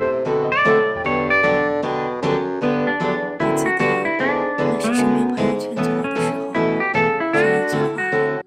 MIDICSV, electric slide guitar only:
0, 0, Header, 1, 2, 480
1, 0, Start_track
1, 0, Key_signature, 1, "major"
1, 0, Tempo, 393185
1, 1275, Time_signature, 4, 2, 24, 8
1, 10277, End_track
2, 0, Start_track
2, 0, Title_t, "Electric slide guitar"
2, 0, Program_c, 0, 29
2, 633, Note_on_c, 0, 74, 107
2, 1232, Note_off_c, 0, 74, 0
2, 1292, Note_on_c, 0, 73, 79
2, 1587, Note_off_c, 0, 73, 0
2, 1591, Note_on_c, 0, 74, 89
2, 2036, Note_off_c, 0, 74, 0
2, 3212, Note_on_c, 0, 59, 83
2, 3505, Note_on_c, 0, 62, 86
2, 3525, Note_off_c, 0, 59, 0
2, 4148, Note_off_c, 0, 62, 0
2, 4152, Note_on_c, 0, 64, 94
2, 4466, Note_on_c, 0, 66, 95
2, 4475, Note_off_c, 0, 64, 0
2, 4622, Note_off_c, 0, 66, 0
2, 4641, Note_on_c, 0, 66, 101
2, 4940, Note_off_c, 0, 66, 0
2, 4945, Note_on_c, 0, 64, 86
2, 5102, Note_off_c, 0, 64, 0
2, 5130, Note_on_c, 0, 62, 94
2, 5865, Note_off_c, 0, 62, 0
2, 5909, Note_on_c, 0, 59, 83
2, 6510, Note_off_c, 0, 59, 0
2, 7063, Note_on_c, 0, 59, 75
2, 7340, Note_off_c, 0, 59, 0
2, 7377, Note_on_c, 0, 61, 85
2, 7965, Note_off_c, 0, 61, 0
2, 7992, Note_on_c, 0, 64, 87
2, 8283, Note_off_c, 0, 64, 0
2, 8305, Note_on_c, 0, 67, 94
2, 8473, Note_off_c, 0, 67, 0
2, 8484, Note_on_c, 0, 69, 97
2, 8769, Note_off_c, 0, 69, 0
2, 8794, Note_on_c, 0, 64, 87
2, 8953, Note_on_c, 0, 66, 100
2, 8963, Note_off_c, 0, 64, 0
2, 9588, Note_off_c, 0, 66, 0
2, 9588, Note_on_c, 0, 64, 100
2, 9729, Note_off_c, 0, 64, 0
2, 9744, Note_on_c, 0, 66, 84
2, 10277, Note_off_c, 0, 66, 0
2, 10277, End_track
0, 0, End_of_file